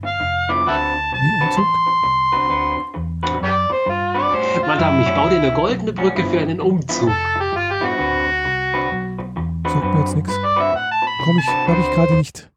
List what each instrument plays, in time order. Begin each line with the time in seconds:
Already playing: fingered electric bass G1
0.03 harmonica F5, muted clean electric guitar stroke
0.20 fingered electric bass F1, muted clean electric guitar stroke
0.49 clean electric guitar G2 F3 B3 E4, harmonica D6
0.65 fingered electric bass D2, clean electric guitar D3 C4 F#4 B4, harmonica E5 F#5 A5
0.96 muted clean electric guitar stroke
1.12 fingered electric bass B1, harmonica A5, muted clean electric guitar stroke
1.41 clean electric guitar D3 C4 F#4 B4
1.58 fingered electric bass A1, harmonica C6, muted clean electric guitar stroke
1.86 muted clean electric guitar stroke
2.03 fingered electric bass C2, muted clean electric guitar stroke
2.32 clean electric guitar D3 C4 F#4 B4
2.49 fingered electric bass D2, clean electric guitar D3 C4 F#4 B4
2.77 muted clean electric guitar stroke, muted fingered electric bass stroke
2.94 fingered electric bass E2, muted clean electric guitar stroke
3.23 clean electric guitar D3 C4 F#4 B4
3.40 fingered electric bass F#2, muted clean electric guitar stroke
3.44 harmonica G4 B4 D5
3.70 harmonica C5, muted clean electric guitar stroke
3.85 fingered electric bass G2, harmonica F4, muted clean electric guitar stroke
4.14 clean electric guitar D3 C4 F#4 B4, harmonica D5
4.31 clean electric guitar A2 G3 C#4 F#4, fingered electric bass A2, harmonica C5
4.60 harmonica F4, muted clean electric guitar stroke, muted fingered electric bass stroke
4.78 fingered electric bass F#2, harmonica E4, muted clean electric guitar stroke
5.06 clean electric guitar A2 G3 C#4 F#4
5.23 fingered electric bass C#2, muted clean electric guitar stroke
5.52 muted clean electric guitar stroke
5.69 fingered electric bass B1, muted clean electric guitar stroke
5.98 clean electric guitar A2 G3 C#4 F#4
6.15 fingered electric bass G1, clean electric guitar G2 F3 B3 E4
6.45 muted clean electric guitar stroke
6.61 fingered electric bass A1, muted clean electric guitar stroke
6.89 clean electric guitar G2 F3 B3 E4
7.06 fingered electric bass F1, harmonica A4, muted clean electric guitar stroke
7.35 muted clean electric guitar stroke
7.40 harmonica G4
7.52 fingered electric bass G1, harmonica F4, muted clean electric guitar stroke
7.71 harmonica G4
7.81 clean electric guitar G2 F3 B3 E4, harmonica F#4, muted fingered electric bass stroke
7.98 fingered electric bass D2, clean electric guitar D3 C4 F#4 B4
8.27 muted clean electric guitar stroke
8.44 fingered electric bass C2, muted clean electric guitar stroke
8.74 clean electric guitar D3 C4 F#4 B4
8.92 fingered electric bass B1
9.19 muted clean electric guitar stroke
9.36 fingered electric bass E2, muted clean electric guitar stroke
9.65 clean electric guitar D3 C4 F#4 B4
9.81 fingered electric bass F#2, clean electric guitar D3 C4 F#4 B4
10.11 muted clean electric guitar stroke
10.27 fingered electric bass G2, harmonica B4, muted clean electric guitar stroke
10.45 harmonica D5
10.56 clean electric guitar D3 C4 F#4 B4
10.60 harmonica E5
10.73 fingered electric bass A2, harmonica F#5, muted clean electric guitar stroke
10.91 harmonica A5
11.02 muted clean electric guitar stroke
11.07 harmonica B5
11.19 fingered electric bass C3, muted clean electric guitar stroke
11.38 harmonica A5
11.48 clean electric guitar D3 C4 F#4 B4
11.65 fingered electric bass D2, clean electric guitar D3 C4 F#4 B4, harmonica C5
11.94 muted clean electric guitar stroke
12.11 fingered electric bass E2, muted clean electric guitar stroke